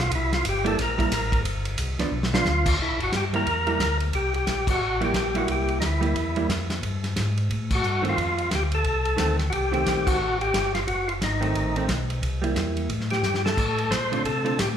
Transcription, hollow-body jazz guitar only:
0.65 G3 A#3 E4
0.98 G3 A#3 E4
1.99 F3 B3 D4
2.33 F3 B3 D4
3.33 G3 A#3 E4
3.67 G3 A#3 E4
5.01 G3 A#3 E4
5.34 G3 A#3 E4
6.01 G3 A#3 E4
6.37 G3 A#3 E4
8.02 D#3 A3 C4
9.17 D#3 A3 C4
9.72 D#3 A3 C4
11.41 D#3 A3 C4
11.76 D#3 A3 C4
12.42 G3 A#3 E4
14.12 D3 A3 C4 F4
14.45 D3 A3 C4 F4

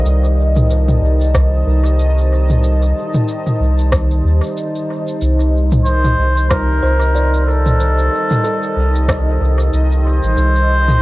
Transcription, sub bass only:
0.05 C2
1.02 C2
1.67 C2
3.60 C2
4.24 D#2
5.21 C2
6.18 C2
6.82 C2
8.76 C2
9.41 C2
9.73 C2
10.23 A1
10.37 C2

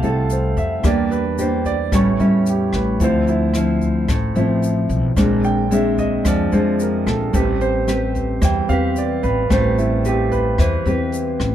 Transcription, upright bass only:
0.03 C2
0.57 F2
0.84 E2
1.92 A1
2.19 E2
2.73 A1
3.00 D2
4.08 A1
4.35 A1
4.89 B1
5.17 A#1
6.25 F2
6.52 F2
7.06 A#1
7.34 A1
8.42 E2
8.69 E2
9.23 A1
9.50 A1
10.58 E2
10.86 E2
11.40 A1

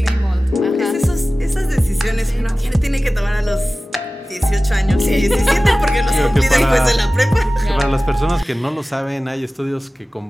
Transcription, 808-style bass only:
Already playing: C2
1.03 D#1
1.78 D#1
2.75 D#1
3.45 C#1
4.42 G1
4.90 F1
5.39 F1
5.65 F1
6.36 F1
7.10 G#2
7.32 F1

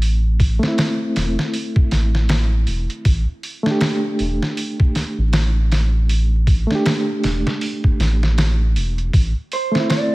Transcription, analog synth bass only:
Already playing: A1
1.17 E1
1.93 A1
2.67 E1
3.05 A1
4.20 E1
5.18 A1
7.24 E1
7.99 A1
8.75 E1
9.14 A1

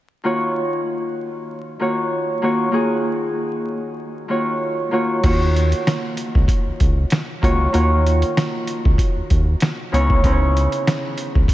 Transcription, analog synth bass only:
5.24 D#2
6.35 C#2
6.66 C#2
6.81 C#2
7.43 C#2
7.74 D#2
8.86 C#2
9.17 D#2
9.31 D#2
9.93 C#2
11.36 C#2

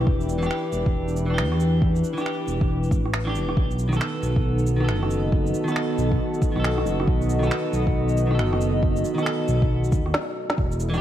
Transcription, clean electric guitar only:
Already playing: E3 D4 G4
0.38 E3
0.42 D4 G4
1.26 E3 D4
1.34 G4
2.13 E3 D4
2.21 G4
3.25 E3 D4
3.29 G4
3.89 D#3
3.93 B3 A4
4.76 D#3 B3
4.84 A4
5.64 D#3 B3
5.72 A4
6.52 D#3 B3
6.60 A4
7.39 D#3 B3
7.47 A4
8.27 D#3 B3
8.35 A4
9.15 D#3
9.19 B3
9.23 A4
10.90 E3
10.94 D4

